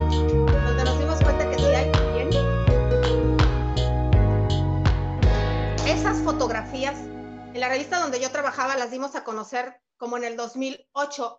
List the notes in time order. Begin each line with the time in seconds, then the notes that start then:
Already playing: D#2 D#3 F#3 A#3 D#4 F#4 A#4 D#5 F#5 D#6
0.12 tambourine
0.32 C#2
0.47 F#3 D#4 F#4 A#4, kick, clap
0.53 C#5
0.84 D#2 A#3 D#4 F#4 A#4 D#5, tambourine
1.20 D#3 F#3 A#3 D#4 F#4 A#4 D#5, kick
1.25 D#5
1.58 D#2 D#5, tambourine
1.93 F#3 D#4 F#4 A#4, kick, clap
2.30 A#1 C#5, tambourine
2.66 B1 B2 D#3 F#3 B3 D#4 F#4 G#4 D#5 G#5, kick
2.70 B4
2.91 B4
3.04 A#4, clap, tambourine
3.23 B1
3.39 F#3 B3 D#4 G#4, kick, clap
3.75 B1 B3 D#4 F#4 G#4 D#5, tambourine
3.79 F#3
4.12 G#1 G#2 D#3 F#3 B3 D#4 F#4 G#4 D#5 F#5 B5, kick
4.49 F#1, tambourine
4.85 F#3 B3 D#4 G#4, kick, clap
5.17 G#2 B3 F#4
5.22 G#1 D#3 B3 G#4 F#5, kick, crash
5.26 F#3 B3 D#5
5.32 D#4 G#4